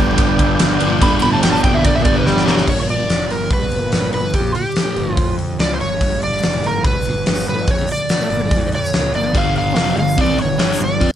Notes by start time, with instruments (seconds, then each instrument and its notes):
Already playing: picked electric bass G1, distorted electric guitar G2 D3 G3 B3 D4, tonewheel organ B4 D5 G5
0.18 picked electric bass G1, kick, ride
0.39 picked electric bass G1, kick, ride
0.59 picked electric bass G1, snare, ride
0.80 picked electric bass G1, distorted electric guitar G2 D3 G3 B3 D4, ride
1.01 picked electric bass G1, distorted electric guitar G2 D3 G3 B3 D4, electric slide guitar B5, kick, ride
1.22 picked electric bass G1, electric slide guitar B5, ride
1.33 electric slide guitar A5
1.43 picked electric bass G1, electric slide guitar G5, snare, ride
1.52 electric slide guitar A5
1.63 picked electric bass G1, electric slide guitar G5, kick, ride
1.74 electric slide guitar E5
1.84 picked electric bass G1, electric slide guitar D5, kick, ride
1.95 electric slide guitar E5
2.05 picked electric bass G1, electric slide guitar D5, kick, ride
2.16 electric slide guitar B4
2.26 picked electric bass G1, electric slide guitar G4 D5, snare
2.37 snare
2.46 picked electric bass G1, distorted electric guitar G2 D3 G3 B3 D4, electric slide guitar C#5, snare
2.57 snare
2.68 picked electric bass G1, electric slide guitar C#5, kick, crash
2.82 electric slide guitar C#5
2.89 electric slide guitar D5, open hi-hat
3.08 picked electric bass F1, snare, open hi-hat
3.29 picked electric bass G1, electric slide guitar A#4, open hi-hat
3.51 picked electric bass C2, electric slide guitar B4, kick, open hi-hat
3.71 picked electric bass G1, open hi-hat
3.92 picked electric bass G1, snare, open hi-hat
4.13 picked electric bass G1, electric slide guitar B4, open hi-hat
4.34 picked electric bass F2, electric slide guitar G4, kick, open hi-hat
4.55 electric slide guitar G4, open hi-hat
4.76 snare, open hi-hat
4.96 picked electric bass G1, open hi-hat
5.12 electric slide guitar F4
5.17 picked electric bass F2, kick, open hi-hat
5.39 open hi-hat
5.59 picked electric bass C#2, electric slide guitar D5, snare, open hi-hat
5.74 electric slide guitar C5
5.80 picked electric bass G1, electric slide guitar C#5, open hi-hat
6.01 picked electric bass G1, kick, open hi-hat
6.22 electric slide guitar D5, open hi-hat
6.33 snare
6.43 picked electric bass F1, snare, open hi-hat
6.64 picked electric bass G1, electric slide guitar A#4, open hi-hat
6.84 picked electric bass C2, electric slide guitar B4, kick, open hi-hat
7.05 picked electric bass G1, open hi-hat
7.26 picked electric bass G1, snare, open hi-hat
7.47 picked electric bass G1, electric slide guitar B4, open hi-hat
7.68 picked electric bass F2, electric slide guitar C#5, kick, open hi-hat
7.89 electric slide guitar D5, open hi-hat
8.09 snare, open hi-hat
8.30 picked electric bass G1, open hi-hat
8.51 picked electric bass F2, kick, open hi-hat
8.72 electric slide guitar C#5, open hi-hat
8.92 picked electric bass C#2, snare, open hi-hat
9.12 picked electric bass G1, electric slide guitar D5, open hi-hat
9.34 picked electric bass G1, distorted electric guitar G2 D3 G3, tonewheel organ B3 D4 G4 B4, electric slide guitar F5, kick, open hi-hat
9.56 electric slide guitar F5, open hi-hat
9.75 picked electric bass F1, distorted electric guitar F2 C3 F3, snare, open hi-hat
9.96 picked electric bass G1, distorted electric guitar G2 D3, electric slide guitar F5, open hi-hat
10.17 picked electric bass C2, distorted electric guitar C3 G3 C4, electric slide guitar D5, kick, open hi-hat
10.38 picked electric bass G1, distorted electric guitar G2 D3, open hi-hat
10.42 electric slide guitar C#5
10.58 picked electric bass G1, distorted electric guitar G2 D3 G3, snare, open hi-hat
10.79 picked electric bass G1, distorted electric guitar G2 D3, open hi-hat
10.84 electric slide guitar D5
11.00 picked electric bass F2, distorted electric guitar F3 C4 F4, kick, open hi-hat